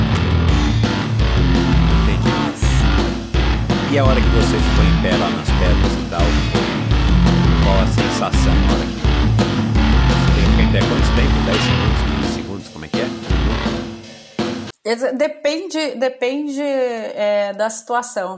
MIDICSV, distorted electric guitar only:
0, 0, Header, 1, 3, 480
1, 0, Start_track
1, 0, Key_signature, -1, "minor"
1, 0, Tempo, 356718
1, 667, Time_signature, 4, 2, 24, 8
1, 19787, End_track
2, 0, Start_track
2, 0, Title_t, "Distorted electric guitar"
2, 0, Program_c, 0, 30
2, 0, Note_on_c, 0, 38, 95
2, 0, Note_on_c, 0, 45, 102
2, 0, Note_on_c, 0, 50, 98
2, 158, Note_off_c, 0, 38, 0
2, 163, Note_on_c, 0, 40, 100
2, 179, Note_off_c, 0, 45, 0
2, 182, Note_off_c, 0, 50, 0
2, 184, Note_on_c, 0, 47, 103
2, 187, Note_on_c, 0, 52, 111
2, 648, Note_off_c, 0, 40, 0
2, 658, Note_off_c, 0, 47, 0
2, 660, Note_off_c, 0, 52, 0
2, 660, Note_on_c, 0, 38, 89
2, 673, Note_on_c, 0, 45, 106
2, 684, Note_on_c, 0, 50, 109
2, 892, Note_off_c, 0, 45, 0
2, 896, Note_off_c, 0, 38, 0
2, 908, Note_off_c, 0, 50, 0
2, 908, Note_on_c, 0, 45, 64
2, 913, Note_on_c, 0, 38, 54
2, 1099, Note_off_c, 0, 45, 0
2, 1102, Note_off_c, 0, 38, 0
2, 1133, Note_on_c, 0, 43, 84
2, 1140, Note_on_c, 0, 50, 86
2, 1155, Note_on_c, 0, 55, 100
2, 1365, Note_off_c, 0, 43, 0
2, 1370, Note_on_c, 0, 38, 66
2, 1374, Note_off_c, 0, 50, 0
2, 1379, Note_on_c, 0, 45, 68
2, 1383, Note_off_c, 0, 55, 0
2, 1570, Note_off_c, 0, 38, 0
2, 1575, Note_off_c, 0, 45, 0
2, 1600, Note_on_c, 0, 38, 87
2, 1616, Note_on_c, 0, 45, 94
2, 1629, Note_on_c, 0, 50, 89
2, 1838, Note_off_c, 0, 38, 0
2, 1843, Note_on_c, 0, 41, 89
2, 1852, Note_off_c, 0, 45, 0
2, 1856, Note_off_c, 0, 50, 0
2, 1857, Note_on_c, 0, 48, 89
2, 1861, Note_on_c, 0, 53, 106
2, 2318, Note_off_c, 0, 41, 0
2, 2323, Note_on_c, 0, 40, 86
2, 2332, Note_off_c, 0, 48, 0
2, 2336, Note_off_c, 0, 53, 0
2, 2337, Note_on_c, 0, 47, 95
2, 2348, Note_on_c, 0, 52, 102
2, 2543, Note_off_c, 0, 40, 0
2, 2549, Note_on_c, 0, 45, 103
2, 2554, Note_off_c, 0, 52, 0
2, 2565, Note_off_c, 0, 47, 0
2, 2571, Note_on_c, 0, 52, 94
2, 2582, Note_on_c, 0, 57, 107
2, 2785, Note_off_c, 0, 45, 0
2, 2796, Note_off_c, 0, 52, 0
2, 2796, Note_on_c, 0, 38, 59
2, 2802, Note_on_c, 0, 45, 66
2, 2816, Note_off_c, 0, 57, 0
2, 3002, Note_off_c, 0, 38, 0
2, 3005, Note_off_c, 0, 45, 0
2, 3040, Note_on_c, 0, 50, 89
2, 3061, Note_on_c, 0, 57, 104
2, 3068, Note_on_c, 0, 62, 100
2, 3285, Note_off_c, 0, 50, 0
2, 3296, Note_off_c, 0, 57, 0
2, 3299, Note_off_c, 0, 62, 0
2, 3538, Note_on_c, 0, 48, 89
2, 3549, Note_on_c, 0, 55, 96
2, 3553, Note_on_c, 0, 60, 100
2, 3772, Note_off_c, 0, 48, 0
2, 3777, Note_on_c, 0, 43, 91
2, 3779, Note_off_c, 0, 55, 0
2, 3782, Note_off_c, 0, 60, 0
2, 3794, Note_on_c, 0, 50, 95
2, 3808, Note_on_c, 0, 55, 96
2, 4014, Note_off_c, 0, 43, 0
2, 4022, Note_off_c, 0, 50, 0
2, 4029, Note_off_c, 0, 55, 0
2, 4504, Note_on_c, 0, 38, 101
2, 4519, Note_on_c, 0, 45, 108
2, 4527, Note_on_c, 0, 50, 105
2, 4737, Note_off_c, 0, 38, 0
2, 4738, Note_off_c, 0, 45, 0
2, 4748, Note_off_c, 0, 50, 0
2, 4750, Note_on_c, 0, 38, 59
2, 4754, Note_on_c, 0, 45, 65
2, 4939, Note_off_c, 0, 38, 0
2, 4941, Note_off_c, 0, 45, 0
2, 4985, Note_on_c, 0, 43, 102
2, 4999, Note_on_c, 0, 50, 86
2, 5014, Note_on_c, 0, 55, 105
2, 5217, Note_off_c, 0, 43, 0
2, 5224, Note_off_c, 0, 50, 0
2, 5228, Note_on_c, 0, 38, 69
2, 5232, Note_off_c, 0, 55, 0
2, 5239, Note_on_c, 0, 45, 79
2, 5418, Note_off_c, 0, 38, 0
2, 5423, Note_off_c, 0, 45, 0
2, 5462, Note_on_c, 0, 38, 99
2, 5474, Note_on_c, 0, 45, 93
2, 5487, Note_on_c, 0, 50, 104
2, 5696, Note_off_c, 0, 38, 0
2, 5701, Note_on_c, 0, 41, 99
2, 5702, Note_off_c, 0, 45, 0
2, 5708, Note_off_c, 0, 50, 0
2, 5714, Note_on_c, 0, 48, 100
2, 5727, Note_on_c, 0, 53, 101
2, 6166, Note_off_c, 0, 41, 0
2, 6172, Note_on_c, 0, 40, 81
2, 6182, Note_off_c, 0, 48, 0
2, 6188, Note_off_c, 0, 53, 0
2, 6198, Note_on_c, 0, 47, 90
2, 6206, Note_on_c, 0, 52, 102
2, 6410, Note_off_c, 0, 40, 0
2, 6416, Note_off_c, 0, 52, 0
2, 6423, Note_off_c, 0, 47, 0
2, 6424, Note_on_c, 0, 45, 103
2, 6432, Note_on_c, 0, 52, 114
2, 6452, Note_on_c, 0, 57, 107
2, 6657, Note_off_c, 0, 45, 0
2, 6661, Note_off_c, 0, 52, 0
2, 6671, Note_off_c, 0, 57, 0
2, 6685, Note_on_c, 0, 38, 68
2, 6690, Note_on_c, 0, 45, 70
2, 6866, Note_off_c, 0, 38, 0
2, 6869, Note_off_c, 0, 45, 0
2, 6901, Note_on_c, 0, 50, 80
2, 6916, Note_on_c, 0, 57, 100
2, 6920, Note_on_c, 0, 62, 100
2, 7135, Note_off_c, 0, 50, 0
2, 7142, Note_off_c, 0, 57, 0
2, 7144, Note_off_c, 0, 62, 0
2, 7370, Note_on_c, 0, 48, 85
2, 7385, Note_on_c, 0, 55, 97
2, 7396, Note_on_c, 0, 60, 103
2, 7591, Note_off_c, 0, 48, 0
2, 7596, Note_on_c, 0, 43, 90
2, 7609, Note_off_c, 0, 55, 0
2, 7617, Note_on_c, 0, 50, 92
2, 7620, Note_off_c, 0, 60, 0
2, 7625, Note_on_c, 0, 55, 84
2, 7842, Note_off_c, 0, 43, 0
2, 7853, Note_off_c, 0, 50, 0
2, 7856, Note_off_c, 0, 55, 0
2, 8320, Note_on_c, 0, 38, 105
2, 8336, Note_on_c, 0, 45, 108
2, 8350, Note_on_c, 0, 50, 109
2, 8563, Note_off_c, 0, 38, 0
2, 8567, Note_off_c, 0, 45, 0
2, 8578, Note_off_c, 0, 50, 0
2, 8580, Note_on_c, 0, 38, 61
2, 8583, Note_on_c, 0, 45, 73
2, 8773, Note_off_c, 0, 38, 0
2, 8774, Note_off_c, 0, 45, 0
2, 8800, Note_on_c, 0, 43, 95
2, 8817, Note_on_c, 0, 50, 96
2, 8824, Note_on_c, 0, 55, 98
2, 9043, Note_off_c, 0, 43, 0
2, 9051, Note_off_c, 0, 50, 0
2, 9055, Note_off_c, 0, 55, 0
2, 9065, Note_on_c, 0, 38, 70
2, 9069, Note_on_c, 0, 45, 75
2, 9254, Note_off_c, 0, 38, 0
2, 9257, Note_off_c, 0, 45, 0
2, 9294, Note_on_c, 0, 38, 100
2, 9311, Note_on_c, 0, 45, 94
2, 9325, Note_on_c, 0, 50, 97
2, 9518, Note_off_c, 0, 38, 0
2, 9523, Note_on_c, 0, 41, 99
2, 9536, Note_off_c, 0, 45, 0
2, 9541, Note_on_c, 0, 48, 97
2, 9545, Note_off_c, 0, 50, 0
2, 9553, Note_on_c, 0, 53, 95
2, 10003, Note_off_c, 0, 41, 0
2, 10009, Note_on_c, 0, 40, 87
2, 10012, Note_off_c, 0, 48, 0
2, 10018, Note_off_c, 0, 53, 0
2, 10023, Note_on_c, 0, 47, 92
2, 10036, Note_on_c, 0, 52, 93
2, 10243, Note_off_c, 0, 40, 0
2, 10248, Note_on_c, 0, 45, 97
2, 10249, Note_off_c, 0, 52, 0
2, 10253, Note_off_c, 0, 47, 0
2, 10265, Note_on_c, 0, 52, 93
2, 10274, Note_on_c, 0, 57, 100
2, 10485, Note_off_c, 0, 45, 0
2, 10494, Note_off_c, 0, 52, 0
2, 10499, Note_off_c, 0, 57, 0
2, 10513, Note_on_c, 0, 38, 61
2, 10514, Note_on_c, 0, 45, 75
2, 10697, Note_off_c, 0, 38, 0
2, 10698, Note_off_c, 0, 45, 0
2, 10736, Note_on_c, 0, 50, 107
2, 10751, Note_on_c, 0, 57, 105
2, 10757, Note_on_c, 0, 62, 100
2, 10969, Note_off_c, 0, 50, 0
2, 10976, Note_off_c, 0, 57, 0
2, 10979, Note_off_c, 0, 62, 0
2, 11212, Note_on_c, 0, 48, 99
2, 11222, Note_on_c, 0, 55, 88
2, 11236, Note_on_c, 0, 60, 97
2, 11446, Note_off_c, 0, 48, 0
2, 11451, Note_off_c, 0, 55, 0
2, 11458, Note_off_c, 0, 60, 0
2, 11467, Note_on_c, 0, 43, 90
2, 11477, Note_on_c, 0, 50, 93
2, 11489, Note_on_c, 0, 55, 95
2, 11693, Note_off_c, 0, 43, 0
2, 11698, Note_off_c, 0, 50, 0
2, 11704, Note_off_c, 0, 55, 0
2, 12167, Note_on_c, 0, 38, 105
2, 12178, Note_on_c, 0, 45, 111
2, 12197, Note_on_c, 0, 50, 114
2, 12396, Note_off_c, 0, 38, 0
2, 12408, Note_off_c, 0, 45, 0
2, 12412, Note_on_c, 0, 38, 66
2, 12417, Note_off_c, 0, 50, 0
2, 12426, Note_on_c, 0, 45, 79
2, 12603, Note_off_c, 0, 38, 0
2, 12610, Note_off_c, 0, 45, 0
2, 12641, Note_on_c, 0, 43, 96
2, 12657, Note_on_c, 0, 50, 94
2, 12663, Note_on_c, 0, 55, 113
2, 12878, Note_off_c, 0, 43, 0
2, 12886, Note_off_c, 0, 50, 0
2, 12889, Note_off_c, 0, 55, 0
2, 12900, Note_on_c, 0, 38, 68
2, 12906, Note_on_c, 0, 45, 68
2, 13087, Note_off_c, 0, 38, 0
2, 13090, Note_off_c, 0, 45, 0
2, 13129, Note_on_c, 0, 38, 85
2, 13134, Note_on_c, 0, 45, 92
2, 13152, Note_on_c, 0, 50, 99
2, 13357, Note_off_c, 0, 38, 0
2, 13363, Note_on_c, 0, 41, 92
2, 13364, Note_off_c, 0, 45, 0
2, 13373, Note_off_c, 0, 50, 0
2, 13375, Note_on_c, 0, 48, 94
2, 13389, Note_on_c, 0, 53, 104
2, 13828, Note_off_c, 0, 41, 0
2, 13833, Note_on_c, 0, 40, 95
2, 13844, Note_off_c, 0, 48, 0
2, 13850, Note_off_c, 0, 53, 0
2, 13850, Note_on_c, 0, 47, 86
2, 13857, Note_on_c, 0, 52, 108
2, 14070, Note_off_c, 0, 40, 0
2, 14076, Note_on_c, 0, 45, 109
2, 14081, Note_off_c, 0, 47, 0
2, 14085, Note_off_c, 0, 52, 0
2, 14099, Note_on_c, 0, 52, 99
2, 14107, Note_on_c, 0, 57, 120
2, 14303, Note_off_c, 0, 45, 0
2, 14314, Note_off_c, 0, 52, 0
2, 14319, Note_on_c, 0, 38, 60
2, 14319, Note_on_c, 0, 45, 72
2, 14329, Note_off_c, 0, 57, 0
2, 14514, Note_off_c, 0, 38, 0
2, 14514, Note_off_c, 0, 45, 0
2, 14545, Note_on_c, 0, 50, 105
2, 14568, Note_on_c, 0, 57, 98
2, 14577, Note_on_c, 0, 62, 92
2, 14788, Note_off_c, 0, 50, 0
2, 14793, Note_on_c, 0, 45, 96
2, 14799, Note_off_c, 0, 57, 0
2, 14802, Note_on_c, 0, 52, 99
2, 14804, Note_off_c, 0, 62, 0
2, 14818, Note_on_c, 0, 57, 108
2, 15014, Note_off_c, 0, 45, 0
2, 15020, Note_on_c, 0, 38, 95
2, 15031, Note_off_c, 0, 52, 0
2, 15036, Note_on_c, 0, 45, 109
2, 15040, Note_off_c, 0, 57, 0
2, 15046, Note_on_c, 0, 50, 87
2, 15491, Note_off_c, 0, 38, 0
2, 15491, Note_on_c, 0, 40, 98
2, 15509, Note_off_c, 0, 45, 0
2, 15509, Note_on_c, 0, 47, 98
2, 15519, Note_off_c, 0, 50, 0
2, 15519, Note_on_c, 0, 52, 107
2, 15973, Note_off_c, 0, 40, 0
2, 15979, Note_on_c, 0, 38, 88
2, 15991, Note_off_c, 0, 47, 0
2, 15996, Note_off_c, 0, 52, 0
2, 16000, Note_on_c, 0, 45, 85
2, 16012, Note_on_c, 0, 50, 80
2, 16185, Note_off_c, 0, 38, 0
2, 16196, Note_off_c, 0, 45, 0
2, 16202, Note_off_c, 0, 50, 0
2, 16219, Note_on_c, 0, 38, 91
2, 16232, Note_on_c, 0, 45, 78
2, 16240, Note_on_c, 0, 50, 90
2, 16425, Note_off_c, 0, 38, 0
2, 16432, Note_off_c, 0, 45, 0
2, 16436, Note_off_c, 0, 50, 0
2, 17899, Note_on_c, 0, 38, 84
2, 17915, Note_on_c, 0, 45, 90
2, 17919, Note_on_c, 0, 50, 95
2, 18110, Note_off_c, 0, 38, 0
2, 18118, Note_off_c, 0, 45, 0
2, 18120, Note_off_c, 0, 50, 0
2, 18157, Note_on_c, 0, 38, 94
2, 18170, Note_on_c, 0, 45, 81
2, 18181, Note_on_c, 0, 50, 91
2, 18360, Note_off_c, 0, 38, 0
2, 18366, Note_off_c, 0, 45, 0
2, 18372, Note_off_c, 0, 50, 0
2, 19787, End_track
3, 0, Start_track
3, 0, Title_t, "Muted distorted electric guitar strokes"
3, 3290, Note_on_c, 9, 29, 65
3, 3425, Note_off_c, 9, 29, 0
3, 7155, Note_on_c, 9, 29, 61
3, 7289, Note_off_c, 9, 29, 0
3, 10994, Note_on_c, 9, 29, 66
3, 11129, Note_off_c, 9, 29, 0
3, 19787, End_track
0, 0, End_of_file